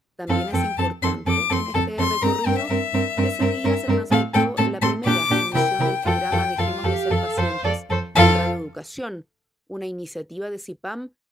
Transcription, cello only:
0, 0, Header, 1, 2, 480
1, 0, Start_track
1, 0, Key_signature, -1, "major"
1, 0, Tempo, 486224
1, 286, Time_signature, 4, 2, 24, 8
1, 1722, Tempo, 475436
1, 5562, Tempo, 523560
1, 7962, Tempo, 508906
1, 10401, End_track
2, 0, Start_track
2, 0, Title_t, "Cello"
2, 0, Program_c, 0, 42
2, 286, Note_on_c, 0, 41, 44
2, 365, Note_off_c, 0, 41, 0
2, 528, Note_on_c, 0, 41, 40
2, 607, Note_off_c, 0, 41, 0
2, 771, Note_on_c, 0, 41, 39
2, 850, Note_off_c, 0, 41, 0
2, 1011, Note_on_c, 0, 41, 42
2, 1090, Note_off_c, 0, 41, 0
2, 1245, Note_on_c, 0, 41, 50
2, 1324, Note_off_c, 0, 41, 0
2, 1483, Note_on_c, 0, 41, 42
2, 1562, Note_off_c, 0, 41, 0
2, 1720, Note_on_c, 0, 41, 41
2, 1801, Note_off_c, 0, 41, 0
2, 1963, Note_on_c, 0, 41, 42
2, 2044, Note_off_c, 0, 41, 0
2, 2203, Note_on_c, 0, 43, 49
2, 2284, Note_off_c, 0, 43, 0
2, 2445, Note_on_c, 0, 43, 48
2, 2525, Note_off_c, 0, 43, 0
2, 2683, Note_on_c, 0, 43, 42
2, 2764, Note_off_c, 0, 43, 0
2, 2923, Note_on_c, 0, 43, 43
2, 3003, Note_off_c, 0, 43, 0
2, 3167, Note_on_c, 0, 43, 55
2, 3248, Note_off_c, 0, 43, 0
2, 3403, Note_on_c, 0, 43, 49
2, 3484, Note_off_c, 0, 43, 0
2, 3642, Note_on_c, 0, 43, 50
2, 3723, Note_off_c, 0, 43, 0
2, 3879, Note_on_c, 0, 43, 54
2, 3960, Note_off_c, 0, 43, 0
2, 4110, Note_on_c, 0, 45, 64
2, 4191, Note_off_c, 0, 45, 0
2, 4351, Note_on_c, 0, 45, 57
2, 4432, Note_off_c, 0, 45, 0
2, 4588, Note_on_c, 0, 45, 50
2, 4669, Note_off_c, 0, 45, 0
2, 4824, Note_on_c, 0, 45, 50
2, 4905, Note_off_c, 0, 45, 0
2, 5069, Note_on_c, 0, 46, 63
2, 5150, Note_off_c, 0, 46, 0
2, 5309, Note_on_c, 0, 46, 53
2, 5390, Note_off_c, 0, 46, 0
2, 5557, Note_on_c, 0, 48, 54
2, 5631, Note_off_c, 0, 48, 0
2, 5789, Note_on_c, 0, 48, 48
2, 5863, Note_off_c, 0, 48, 0
2, 6029, Note_on_c, 0, 41, 51
2, 6102, Note_off_c, 0, 41, 0
2, 6268, Note_on_c, 0, 41, 49
2, 6342, Note_off_c, 0, 41, 0
2, 6511, Note_on_c, 0, 41, 41
2, 6585, Note_off_c, 0, 41, 0
2, 6750, Note_on_c, 0, 41, 45
2, 6823, Note_off_c, 0, 41, 0
2, 6990, Note_on_c, 0, 41, 51
2, 7063, Note_off_c, 0, 41, 0
2, 7237, Note_on_c, 0, 41, 47
2, 7310, Note_off_c, 0, 41, 0
2, 7476, Note_on_c, 0, 41, 39
2, 7549, Note_off_c, 0, 41, 0
2, 7718, Note_on_c, 0, 41, 46
2, 7792, Note_off_c, 0, 41, 0
2, 7954, Note_on_c, 0, 41, 71
2, 8226, Note_off_c, 0, 41, 0
2, 10401, End_track
0, 0, End_of_file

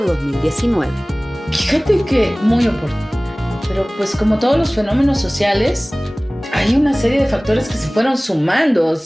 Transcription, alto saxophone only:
0, 0, Header, 1, 2, 480
1, 0, Start_track
1, 0, Tempo, 508475
1, 1031, Time_signature, 4, 2, 24, 8
1, 7564, End_track
2, 0, Start_track
2, 0, Title_t, "Alto saxophone"
2, 0, Program_c, 0, 65
2, 65, Note_on_c, 0, 70, 107
2, 300, Note_off_c, 0, 70, 0
2, 306, Note_on_c, 0, 68, 102
2, 789, Note_on_c, 0, 65, 88
2, 803, Note_off_c, 0, 68, 0
2, 1032, Note_on_c, 0, 70, 98
2, 1046, Note_off_c, 0, 65, 0
2, 1736, Note_off_c, 0, 70, 0
2, 1992, Note_on_c, 0, 68, 121
2, 2231, Note_on_c, 0, 66, 104
2, 2245, Note_off_c, 0, 68, 0
2, 2467, Note_off_c, 0, 66, 0
2, 2473, Note_on_c, 0, 65, 104
2, 2709, Note_on_c, 0, 63, 94
2, 2723, Note_off_c, 0, 65, 0
2, 2948, Note_on_c, 0, 65, 107
2, 2962, Note_off_c, 0, 63, 0
2, 3180, Note_off_c, 0, 65, 0
2, 3185, Note_on_c, 0, 65, 97
2, 3429, Note_on_c, 0, 68, 105
2, 3444, Note_off_c, 0, 65, 0
2, 3662, Note_off_c, 0, 68, 0
2, 3667, Note_on_c, 0, 68, 107
2, 3908, Note_on_c, 0, 63, 90
2, 3922, Note_off_c, 0, 68, 0
2, 4389, Note_off_c, 0, 63, 0
2, 7564, End_track
0, 0, End_of_file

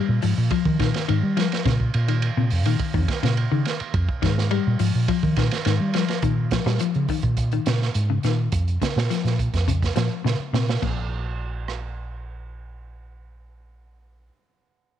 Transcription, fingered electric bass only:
0, 0, Header, 1, 3, 480
1, 0, Start_track
1, 0, Tempo, 573066
1, 1383, Time_signature, 4, 2, 24, 8
1, 12558, End_track
2, 0, Start_track
2, 0, Title_t, "Fingered electric bass"
2, 0, Program_c, 0, 33
2, 74, Note_on_c, 0, 46, 101
2, 166, Note_off_c, 0, 46, 0
2, 197, Note_on_c, 0, 44, 95
2, 291, Note_off_c, 0, 44, 0
2, 315, Note_on_c, 0, 46, 95
2, 406, Note_off_c, 0, 46, 0
2, 549, Note_on_c, 0, 51, 114
2, 642, Note_off_c, 0, 51, 0
2, 663, Note_on_c, 0, 46, 95
2, 762, Note_off_c, 0, 46, 0
2, 915, Note_on_c, 0, 44, 103
2, 1008, Note_off_c, 0, 44, 0
2, 1030, Note_on_c, 0, 55, 92
2, 1220, Note_off_c, 0, 55, 0
2, 1388, Note_on_c, 0, 46, 100
2, 1578, Note_off_c, 0, 46, 0
2, 1629, Note_on_c, 0, 46, 108
2, 1917, Note_off_c, 0, 46, 0
2, 1986, Note_on_c, 0, 46, 98
2, 2080, Note_off_c, 0, 46, 0
2, 2108, Note_on_c, 0, 41, 97
2, 2231, Note_off_c, 0, 41, 0
2, 2231, Note_on_c, 0, 46, 100
2, 2322, Note_off_c, 0, 46, 0
2, 2463, Note_on_c, 0, 41, 104
2, 2557, Note_off_c, 0, 41, 0
2, 2704, Note_on_c, 0, 46, 84
2, 2896, Note_off_c, 0, 46, 0
2, 2946, Note_on_c, 0, 49, 92
2, 3038, Note_off_c, 0, 49, 0
2, 3300, Note_on_c, 0, 41, 115
2, 3398, Note_off_c, 0, 41, 0
2, 3543, Note_on_c, 0, 44, 95
2, 3832, Note_off_c, 0, 44, 0
2, 3913, Note_on_c, 0, 46, 102
2, 4002, Note_off_c, 0, 46, 0
2, 4018, Note_on_c, 0, 44, 95
2, 4117, Note_off_c, 0, 44, 0
2, 4146, Note_on_c, 0, 46, 101
2, 4239, Note_off_c, 0, 46, 0
2, 4383, Note_on_c, 0, 51, 101
2, 4476, Note_off_c, 0, 51, 0
2, 4499, Note_on_c, 0, 46, 97
2, 4597, Note_off_c, 0, 46, 0
2, 4743, Note_on_c, 0, 44, 102
2, 4839, Note_off_c, 0, 44, 0
2, 4862, Note_on_c, 0, 55, 83
2, 5054, Note_off_c, 0, 55, 0
2, 5215, Note_on_c, 0, 46, 85
2, 5508, Note_off_c, 0, 46, 0
2, 5576, Note_on_c, 0, 46, 94
2, 5673, Note_off_c, 0, 46, 0
2, 5825, Note_on_c, 0, 49, 90
2, 5918, Note_off_c, 0, 49, 0
2, 6059, Note_on_c, 0, 46, 99
2, 6348, Note_off_c, 0, 46, 0
2, 6420, Note_on_c, 0, 46, 83
2, 6613, Note_off_c, 0, 46, 0
2, 6659, Note_on_c, 0, 44, 97
2, 6852, Note_off_c, 0, 44, 0
2, 6901, Note_on_c, 0, 46, 87
2, 7094, Note_off_c, 0, 46, 0
2, 7140, Note_on_c, 0, 41, 98
2, 7334, Note_off_c, 0, 41, 0
2, 7506, Note_on_c, 0, 46, 99
2, 7600, Note_off_c, 0, 46, 0
2, 7743, Note_on_c, 0, 46, 93
2, 7937, Note_off_c, 0, 46, 0
2, 7991, Note_on_c, 0, 41, 90
2, 8276, Note_off_c, 0, 41, 0
2, 8345, Note_on_c, 0, 46, 94
2, 8443, Note_off_c, 0, 46, 0
2, 8582, Note_on_c, 0, 46, 82
2, 8681, Note_off_c, 0, 46, 0
2, 8820, Note_on_c, 0, 46, 93
2, 9014, Note_off_c, 0, 46, 0
2, 9065, Note_on_c, 0, 34, 95
2, 11960, Note_off_c, 0, 34, 0
2, 12558, End_track
3, 0, Start_track
3, 0, Title_t, "Muted fingered electric bass strokes"
3, 3188, Note_on_c, 9, 29, 40
3, 3272, Note_off_c, 9, 29, 0
3, 3419, Note_on_c, 9, 29, 39
3, 3503, Note_off_c, 9, 29, 0
3, 8703, Note_on_c, 9, 29, 33
3, 8786, Note_off_c, 9, 29, 0
3, 12558, End_track
0, 0, End_of_file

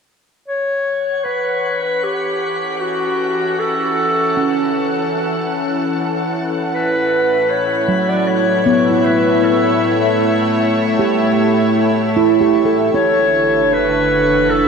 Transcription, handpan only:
0, 0, Header, 1, 2, 480
1, 0, Start_track
1, 0, Tempo, 779221
1, 292, Time_signature, 4, 2, 24, 8
1, 9041, End_track
2, 0, Start_track
2, 0, Title_t, "Handpan"
2, 0, Program_c, 0, 114
2, 774, Note_on_c, 0, 78, 35
2, 2147, Note_off_c, 0, 78, 0
2, 2692, Note_on_c, 0, 61, 53
2, 4067, Note_off_c, 0, 61, 0
2, 4856, Note_on_c, 0, 54, 46
2, 5335, Note_on_c, 0, 59, 68
2, 5486, Note_on_c, 0, 64, 46
2, 6228, Note_off_c, 0, 54, 0
2, 6708, Note_off_c, 0, 59, 0
2, 6772, Note_on_c, 0, 67, 56
2, 6844, Note_off_c, 0, 64, 0
2, 7494, Note_on_c, 0, 64, 56
2, 7636, Note_off_c, 0, 67, 0
2, 7643, Note_on_c, 0, 67, 49
2, 7793, Note_on_c, 0, 69, 44
2, 7966, Note_off_c, 0, 64, 0
2, 7973, Note_on_c, 0, 64, 54
2, 8323, Note_off_c, 0, 67, 0
2, 8458, Note_off_c, 0, 69, 0
2, 9041, Note_off_c, 0, 64, 0
2, 9041, End_track
0, 0, End_of_file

